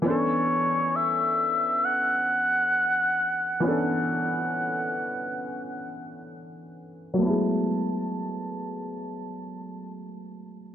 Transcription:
0.02 E3 B3
0.06 C#4 D4 C#5
0.10 A4
0.96 E5
1.85 F#5
3.60 E3 B3
3.64 C#4 D4 A4 F#5
7.14 F#3
7.18 A3 B3
7.22 E4 A5
7.30 G#3

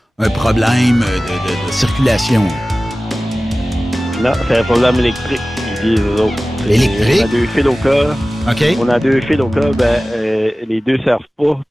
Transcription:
0.24 G1 G2 D3 G3 B3 D4 G4 D5, kick, ride
0.46 G1, kick, ride
0.67 G2 G5, snare, ride
0.87 G1 F#5, ride
1.03 D5 E5
1.07 D2, kick, ride
1.27 G1 G2 D3 G3 B3 D4 G4 D5, ride
1.47 G1 G2 D3 G3 B3 D4 G4 B4, snare, ride
1.68 G1 C#5, ride
1.87 A1 A2 E3 A3 C#4 E4 C#5, kick, ride
2.09 A1 A4, kick, ride
2.28 A1, snare, ride
2.50 ride
2.70 A1, kick, ride
2.90 A1 A2 E3 A3 C#4 E4, ride
3.11 A1 A2 E3 A3 C#4 E4, snare, ride
3.31 E1, ride
3.51 F1 F2 C3 F3 A3 C4 F4 C5, kick, ride
3.55 C4 F4
3.72 F1, kick, ride
3.93 F2 A5, snare, ride
4.13 F1 F5, ride
4.34 C2 E5, kick, ride
4.54 F1 F2 C3 F3 A3 C4 F4 F5, ride
4.74 D2 F2 C3 F3 A3 C4 F4 A5, snare, ride
4.93 E1 E2 B2 E3 G#3 B3 E4 B4 G#5, kick, ride
4.97 B3 E4
5.16 E1, ride
5.37 E1, ride
5.57 E1, snare, ride
5.76 ride
5.96 E1 E2 B2 E3 G#3 B3 E4, kick, ride
6.17 E1 E2 B2 E3 G#3 B3 E4, ride
6.37 E1, snare, ride
6.58 A1, snare, ride
6.68 floor tom
6.77 A1 A2 E3 A3 C#4 E4 C#5 A5, kick, crash
6.99 kick, crash
7.10 crash
7.20 kick, crash
7.31 crash
7.40 kick, crash
7.50 crash
7.60 kick, crash
7.71 crash
7.81 kick, crash
7.92 crash
8.01 kick, crash
8.11 crash
8.21 kick, crash
8.31 crash
8.41 kick, crash
8.52 crash
8.61 snare
8.72 snare
8.82 high tom
8.91 high tom
9.02 high tom
9.12 mid tom
9.22 mid tom
9.33 mid tom
9.42 mid tom
9.53 mid tom
9.62 floor tom
9.73 floor tom
9.79 A1 A2 E3 A3 C#4 E4 C#5 A5, kick, snare, crash
9.83 C#4 E4

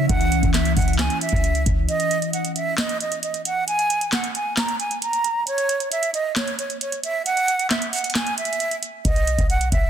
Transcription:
Already playing: E3 C#4 E4
0.09 C#2 F#5, kick, closed hi-hat
0.21 closed hi-hat
0.32 closed hi-hat
0.43 C#2, kick, closed hi-hat
0.54 E5, snare, clap, closed hi-hat
0.65 closed hi-hat
0.76 C#2 F#5, kick, closed hi-hat, open hi-hat
0.82 closed hi-hat
0.88 closed hi-hat
0.93 closed hi-hat
0.98 G#5, snare, clap, closed hi-hat
1.10 closed hi-hat
1.21 E5, closed hi-hat
1.29 C#2, kick, closed hi-hat
1.36 closed hi-hat
1.44 closed hi-hat
1.55 closed hi-hat
1.66 C#2, kick, closed hi-hat
1.89 D#5, closed hi-hat
2.00 closed hi-hat
2.11 closed hi-hat
2.22 closed hi-hat
2.33 F#5, closed hi-hat
2.45 closed hi-hat
2.56 E5, closed hi-hat
2.78 D#5, snare, clap, closed hi-hat
2.89 closed hi-hat
3.00 D#5, closed hi-hat
3.12 closed hi-hat
3.23 D#5, closed hi-hat
3.34 closed hi-hat
3.45 F#5, closed hi-hat
3.68 G#5, closed hi-hat
3.79 closed hi-hat
3.90 closed hi-hat
4.01 closed hi-hat
4.12 F#5, snare, clap, closed hi-hat
4.24 closed hi-hat
4.35 G#5, closed hi-hat
4.57 A#5, snare, clap, closed hi-hat
4.68 closed hi-hat
4.80 G#5, closed hi-hat
4.91 closed hi-hat
5.02 A#5, closed hi-hat
5.13 closed hi-hat
5.24 closed hi-hat
5.47 C#5, closed hi-hat
5.58 closed hi-hat
5.69 closed hi-hat
5.80 closed hi-hat
5.92 E5, closed hi-hat
6.03 closed hi-hat
6.14 D#5, closed hi-hat
6.36 C#5, snare, clap, closed hi-hat
6.48 closed hi-hat
6.59 C#5, closed hi-hat
6.70 closed hi-hat
6.81 C#5, closed hi-hat
6.92 closed hi-hat
7.03 E5, closed hi-hat
7.25 F#5, closed hi-hat
7.37 closed hi-hat
7.48 closed hi-hat
7.59 closed hi-hat
7.70 E5, snare, clap, closed hi-hat
7.82 closed hi-hat
7.93 F#5, closed hi-hat, open hi-hat
7.99 closed hi-hat
8.04 closed hi-hat
8.10 closed hi-hat
8.15 G#5, snare, clap, closed hi-hat
8.27 closed hi-hat
8.38 E5, closed hi-hat
8.45 closed hi-hat
8.53 closed hi-hat
8.60 closed hi-hat
8.71 closed hi-hat
8.83 closed hi-hat
9.05 B1 D#5, kick, closed hi-hat
9.16 closed hi-hat
9.27 closed hi-hat
9.38 B1, kick, closed hi-hat
9.50 F#5, closed hi-hat
9.61 closed hi-hat
9.72 B1 E5, kick, closed hi-hat

